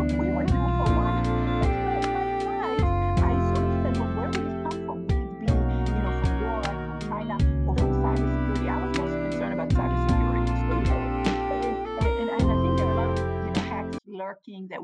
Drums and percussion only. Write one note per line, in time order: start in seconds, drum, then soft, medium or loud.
0.09 closed hi-hat medium
0.48 kick medium
0.48 closed hi-hat soft
0.86 kick loud
0.86 closed hi-hat medium
1.24 closed hi-hat medium
1.62 kick medium
1.62 closed hi-hat soft
2.02 finger snap medium
2.02 closed hi-hat medium
2.40 closed hi-hat soft
2.79 kick medium
2.79 closed hi-hat soft
3.17 kick loud
3.17 closed hi-hat medium
3.55 closed hi-hat medium
3.95 closed hi-hat medium
4.33 finger snap medium
4.33 closed hi-hat medium
4.71 closed hi-hat medium
5.09 kick medium
5.09 closed hi-hat soft
5.48 kick loud
5.48 closed hi-hat medium
5.86 closed hi-hat medium
6.24 kick medium
6.24 closed hi-hat medium
6.63 finger snap medium
6.63 closed hi-hat medium
7.01 closed hi-hat medium
7.40 kick medium
7.40 closed hi-hat soft
7.78 kick loud
7.78 closed hi-hat medium
8.17 closed hi-hat medium
8.56 closed hi-hat soft
8.94 finger snap medium
8.94 closed hi-hat medium
9.32 closed hi-hat medium
9.70 kick medium
9.70 closed hi-hat soft
10.09 kick loud
10.09 closed hi-hat medium
10.47 closed hi-hat medium
10.85 kick medium
10.85 closed hi-hat soft
11.25 snare medium
11.25 closed hi-hat medium
11.63 closed hi-hat medium
12.01 kick medium
12.01 closed hi-hat soft
12.39 kick loud
12.39 closed hi-hat medium
12.78 closed hi-hat medium
13.17 closed hi-hat medium
13.55 snare medium
13.55 closed hi-hat medium
13.93 closed hi-hat medium